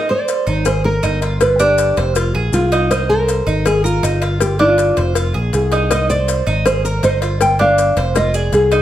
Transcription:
0.09 C5 D5
0.28 cowbell, maracas
0.47 G#1 D#4, maracas
0.55 C5
0.65 G#4 C5, cowbell, maracas
0.84 A#4
1.03 G1 D#4, cowbell, maracas
1.22 F4, cowbell, maracas
1.41 B4, cowbell, maracas
1.59 D4 G4, cowbell, maracas
1.78 cowbell, maracas
1.97 F1 C5, cowbell, maracas
2.15 F4, cowbell, maracas
2.35 A#1 G#4
2.52 C2 F4, cowbell, maracas
2.72 D#4, cowbell, maracas
2.91 D#4 C5, cowbell, maracas
3.09 A#4 C5
3.29 cowbell, maracas
3.46 G#1 D#4, maracas
3.65 G#4, cowbell, maracas
3.84 F4 A#4, maracas
4.03 G1 D#4, cowbell, maracas
4.22 F4, cowbell, maracas
4.40 G4, cowbell, maracas
4.59 D4 F4, cowbell
4.78 cowbell, maracas
4.97 F1 C5, cowbell, maracas
5.15 F4, cowbell, maracas
5.34 A#1 G#4
5.53 C2 G#4, cowbell, maracas
5.72 D#4, cowbell, maracas
5.91 D#4 D#5, cowbell, maracas
6.10 C5 D5, maracas
6.28 cowbell, maracas
6.47 G#1 D#4, maracas
6.65 G#4 C5, cowbell, maracas
6.84 A#4, maracas
7.03 G1 D#4 C5, cowbell, maracas
7.22 F4, cowbell, maracas
7.41 G5, cowbell, maracas
7.59 D4 F5, cowbell
7.78 cowbell, maracas
7.97 F1 C5, cowbell, maracas
8.15 F4 D#5, cowbell, maracas
8.34 G#4 D5, maracas
8.52 C2 G#4, cowbell, maracas
8.72 D#4, cowbell, maracas

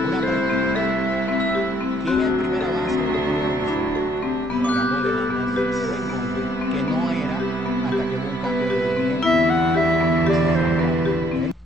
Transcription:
Already playing: C2 C3 A3 C4 E4 A4
0.23 A4 C5
0.50 C4
0.75 A4 E5
1.28 C4 E5
1.40 E6
1.55 G4
1.81 C4
2.07 D2 C3 F#3 C4 D4 F#4
2.61 A4
2.87 C4
3.14 A4
3.68 D4 E4
3.95 F#4 A4
4.23 C4 G4
4.50 C2 C3 B3 E4
4.64 D6
4.69 F#6
4.74 G6
5.03 G4 A4
5.30 B3 G4
5.56 G4 B4
6.09 B3
6.35 G4
6.61 C4
6.88 B3
7.40 G4
7.66 B3
7.92 G4
8.44 B3 B4
8.70 G4
8.96 C4
9.22 E2 D3 G3 B3 E4 E5
9.50 F#5
9.74 G4 E5
10.01 B3
10.26 G4 D5
10.55 C5
10.79 B3 B4
11.05 G4
11.31 C4

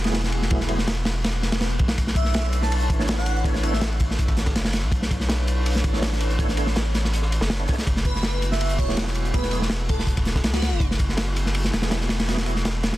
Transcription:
Already playing: E1
0.04 F#3 A3 B3 E4 G#4, snare, ride
0.13 snare, ride
0.24 snare
0.32 ride
0.42 snare
0.50 F#3 A3 B3 E4 G#4, kick, ride
0.60 snare
0.68 F#3 A3 B3 E4 G#4, ride
0.78 snare
0.88 snare, ride
0.97 ride
1.05 snare, ride
1.24 snare, ride, swell
1.34 ride
1.43 snare, ride
1.52 snare, ride
1.61 snare, ride
1.70 ride
1.79 B1, kick, ride
1.88 snare, ride
1.98 B1 D4 E4 A4 B4 C#5, kick, closed hi-hat, ride
2.07 snare
2.15 E5, kick, closed hi-hat, ride
2.25 snare
2.34 snare, closed hi-hat, ride
2.53 closed hi-hat, ride
2.62 A5, snare
2.71 open hi-hat, ride
2.81 closed hi-hat
2.90 A1, kick, closed hi-hat, ride
2.99 B3 D4 E4 A4 C#5, snare
3.08 snare, closed hi-hat, ride
3.17 F#5, snare, closed hi-hat
3.26 closed hi-hat, ride
3.36 closed hi-hat
3.44 B3 D4 E4 A4 C#5, kick, closed hi-hat, ride
3.54 snare, closed hi-hat
3.63 B3 D4 E4 A4 C#5 E5, closed hi-hat, ride
3.73 E5, snare
3.81 snare, closed hi-hat, ride
3.92 ride
4.00 kick, closed hi-hat, ride
4.11 snare
4.19 kick, closed hi-hat, ride
4.28 kick, snare, ride
4.37 snare, closed hi-hat
4.46 kick, snare, ride
4.55 F#1, snare, closed hi-hat, ride
4.65 snare, ride
4.73 snare, closed hi-hat, ride
4.83 B1, ride
4.91 B1 D4 E4 A4 B4 C#5, kick, closed hi-hat, ride
5.02 snare
5.11 kick, closed hi-hat, ride
5.20 snare
5.29 snare, closed hi-hat, ride
5.48 closed hi-hat, ride
5.66 open hi-hat, ride
5.76 snare, closed hi-hat
5.84 A1, kick, closed hi-hat, ride
5.93 B3 D4 E4 A4 C#5, snare
6.02 snare, closed hi-hat, ride
6.12 snare, closed hi-hat
6.20 closed hi-hat, ride
6.30 closed hi-hat
6.39 B3 D4 E4 A4 C#5, kick, closed hi-hat, ride
6.49 snare, closed hi-hat
6.57 B3 D4 E4 A4 C#5, closed hi-hat, ride
6.67 snare
6.76 snare, closed hi-hat, ride
6.86 ride
6.95 snare, closed hi-hat, ride
7.04 snare
7.13 closed hi-hat
7.22 snare
7.32 closed hi-hat, ride
7.41 F#1, snare
7.50 snare, closed hi-hat, ride
7.59 B3 D4 E4 A4 C#5, ride
7.68 kick, snare, closed hi-hat, ride
7.73 snare, closed hi-hat
7.78 snare, closed hi-hat
7.82 snare, closed hi-hat
7.86 F#1 A3 B3 E4 F#4 G#4, kick, closed hi-hat, ride
7.96 snare
8.05 B4, kick, closed hi-hat, ride
8.15 snare
8.23 snare, closed hi-hat, ride
8.42 closed hi-hat, ride
8.51 E5, snare
8.60 open hi-hat, ride
8.69 closed hi-hat
8.79 E1 C#5, kick, closed hi-hat, ride
8.88 F#3 A3 B3 E4 G#4, snare
8.97 snare, closed hi-hat, ride
9.07 snare, closed hi-hat
9.15 closed hi-hat, ride
9.25 closed hi-hat
9.34 F#3 A3 B3 E4 G#4 B4, kick, closed hi-hat, ride
9.42 snare, closed hi-hat
9.51 F#3 A3 B3 E4 G#4, closed hi-hat, ride
9.62 snare
9.70 snare, closed hi-hat, ride
9.81 ride
9.89 A4, kick, closed hi-hat, ride
9.99 A4, snare
10.07 kick, closed hi-hat, ride
10.17 kick, snare, ride
10.25 snare, closed hi-hat
10.35 kick, snare, ride
10.44 C#2, snare, closed hi-hat, ride
10.54 F#4, snare, ride
10.62 snare, closed hi-hat, ride
10.72 F#1, ride
10.80 F#1 A3 B3 E4 F#4 G#4, kick, closed hi-hat, ride
10.91 snare
10.99 kick, closed hi-hat, ride
11.09 snare
11.17 snare, closed hi-hat, ride
11.36 closed hi-hat, ride
11.46 snare
11.54 open hi-hat, ride
11.64 snare, closed hi-hat
11.73 E1, snare, closed hi-hat, ride
11.82 F#3 A3 B3 E4 G#4, snare, ride
11.91 snare, closed hi-hat, ride
12.01 snare, closed hi-hat
12.09 snare, closed hi-hat, ride
12.19 snare, closed hi-hat, ride
12.28 F#3 A3 B3 E4 G#4, snare, closed hi-hat, ride
12.37 snare, closed hi-hat, ride
12.46 F#3 A3 B3 E4 G#4, closed hi-hat, ride
12.56 snare
12.65 snare, closed hi-hat, ride
12.74 ride
12.83 snare, closed hi-hat, ride
12.93 snare, closed hi-hat, ride

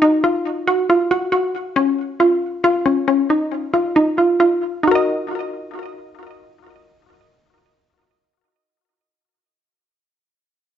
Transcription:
0.02 D#4
0.24 F4
0.67 F#4
0.90 F4
1.11 F#4
1.32 F#4
1.76 C#4
2.20 F4
2.64 F4
2.86 C#4
3.08 C#4
3.30 D#4
3.74 F4
3.96 D#4
4.18 F4
4.40 F4
4.83 D#4
4.87 F#4 A#4
4.95 D#5

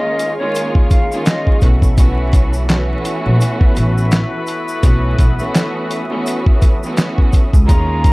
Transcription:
Already playing: D#3 G#3 A#3 C#4 F4 G#4 A#4 D#5 F5 C#6 F6
0.19 closed hi-hat, shaker
0.38 D#3 G#3 A#3 C#4 F4 C#5
0.55 closed hi-hat, shaker
0.75 kick
0.91 F5, kick, closed hi-hat, shaker
1.11 D#3 G#3 A#3 C#4 F4, shaker
1.25 D#5, snare, clap, closed hi-hat, shaker
1.47 kick
1.60 B1 E3 A3 B3 C#4 F#4 A4 E5 B5, kick, closed hi-hat, shaker
1.82 kick, shaker
1.96 E3 A3 B3 C#4 F#4, kick, closed hi-hat, shaker
2.33 kick, closed hi-hat, shaker
2.53 shaker
2.69 E3 A3 B3 C#4 F#4, snare, clap, closed hi-hat, shaker
3.05 E4 F#4 B4, closed hi-hat, shaker
3.26 A#1
3.41 closed hi-hat, shaker
3.61 kick
3.76 A1, closed hi-hat, shaker
3.98 shaker
4.11 snare, clap, closed hi-hat, shaker
4.47 D#6, closed hi-hat, shaker
4.68 shaker
4.82 B1 E3 A3 B3 C#4 F#4, kick, closed hi-hat, shaker
5.19 B1, kick, closed hi-hat, shaker
5.38 E3 A3 B3 C#4 F#4, shaker
5.54 snare, clap, closed hi-hat, shaker
5.91 closed hi-hat, shaker
6.09 E3 A3 B3 C#4 F#4
6.26 closed hi-hat, shaker
6.46 kick
6.62 kick, closed hi-hat, shaker
6.83 E3 A3 B3 C#4 F#4, shaker
6.97 snare, clap, closed hi-hat, shaker
7.18 kick
7.33 kick, closed hi-hat, shaker
7.53 C#2, kick, shaker
7.66 D#2 D#3 G#3 A#3 C#4 F4 G#4 A#4 F5 A#5 C#6 D#6, kick, closed hi-hat, shaker
8.04 kick, closed hi-hat, shaker

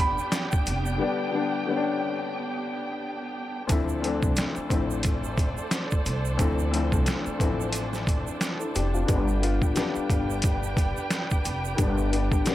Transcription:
Already playing: G1 D3 G3 B3 D4 F4 G4 G5
0.00 B5, closed hi-hat
0.18 shaker
0.32 snare, closed hi-hat, shaker
0.52 kick, shaker
0.66 F1, closed hi-hat, shaker
0.86 shaker
0.97 D3 G3 B3
1.02 D4
1.31 D3 G3 B3
1.35 D4
1.66 D3 G3 B3
1.70 C#4
1.77 D4
3.67 D2 F3 A3 C4 D4 A4 C5 D5, kick, closed hi-hat, shaker
3.71 E4
3.89 shaker
4.01 D2 F3 A3 C4, closed hi-hat
4.06 D4
4.23 C2, kick, shaker
4.36 snare, closed hi-hat, shaker
4.56 muted upright bass stroke, shaker
4.69 A1 D2 F3 A3 C4, kick, closed hi-hat, shaker
4.73 E4
4.91 shaker
5.03 kick, closed hi-hat, shaker
5.24 shaker
5.38 kick, closed hi-hat, shaker
5.57 shaker
5.71 snare, closed hi-hat, shaker
5.91 kick, shaker
6.06 C2, closed hi-hat, shaker
6.25 shaker
6.37 D2 F3 A3 C4, kick, closed hi-hat, shaker
6.42 E4
6.59 shaker
6.71 D2 F3 A3 C4, closed hi-hat
6.75 E4
6.92 C2, kick, shaker
7.06 snare, closed hi-hat, shaker
7.26 muted upright bass stroke, shaker
7.39 A1 D2 E3 A3 C4, kick, closed hi-hat, shaker
7.43 F3 E4
7.61 shaker
7.73 closed hi-hat, shaker
7.93 snare, shaker
8.07 kick, closed hi-hat, shaker
8.27 shaker
8.41 snare, closed hi-hat, shaker
8.59 E4 A4, shaker
8.75 F1 D4 G4, closed hi-hat, shaker
8.94 C4 F4, shaker
9.06 G1 D3 G3 B3 G4 B4 G5, kick, closed hi-hat, shaker
9.10 D4
9.28 shaker
9.39 D3 G3 B3
9.43 F4, closed hi-hat
9.62 A1, kick, shaker
9.74 D3 G3 B3, snare, closed hi-hat, shaker
9.78 D4
9.95 muted upright bass stroke, shaker
10.10 G1, kick, closed hi-hat, shaker
10.30 shaker
10.42 kick, closed hi-hat, shaker
10.63 shaker
10.77 kick, closed hi-hat, shaker
10.97 shaker
11.11 snare, closed hi-hat, shaker
11.30 kick, shaker
11.45 F1, closed hi-hat, shaker
11.65 shaker
11.76 G1 D3 G3 B3, kick, closed hi-hat, shaker
11.81 D4
11.98 shaker
12.09 D3 G3 B3, closed hi-hat
12.14 D4
12.32 A1, kick, shaker
12.45 D3 G3 B3, snare, closed hi-hat, shaker
12.49 C#4

